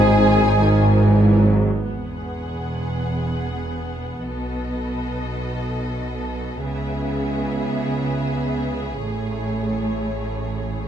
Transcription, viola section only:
0.00 0.21 G#3 medium
0.00 0.21 D#4 medium
0.20 0.40 D#3 medium
0.20 0.40 C4 medium
0.42 0.63 G#3 medium
0.42 0.63 D#4 medium
0.64 1.02 D#3 medium
1.04 1.46 E3 medium
1.45 1.86 F#3 medium
1.87 6.59 B3 soft
6.63 8.99 B3 medium
9.04 10.88 A3 soft

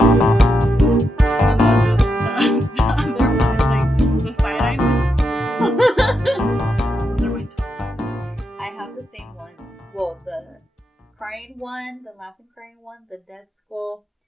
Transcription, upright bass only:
0.01 0.19 A1 loud
0.22 0.38 A1 medium
0.41 0.93 A#1 medium
1.41 1.58 G1 medium
1.61 1.95 A1 medium
2.80 2.98 A1 loud
3.20 3.38 A#1 medium
3.40 3.57 A#1 medium
3.60 4.13 C2 medium
4.60 4.77 A#1 medium
4.80 5.15 C2 medium
6.00 6.17 G1 loud
6.40 6.57 A1 medium
6.60 6.77 A1 medium
6.79 7.32 A#1 medium
7.80 7.97 G1 medium
8.00 8.35 A1 medium
9.19 9.37 A1 loud
9.60 9.77 A#1 medium
9.80 9.97 A#1 medium
9.99 10.52 C2 medium
11.00 11.17 A#1 medium
11.20 11.55 C2 medium

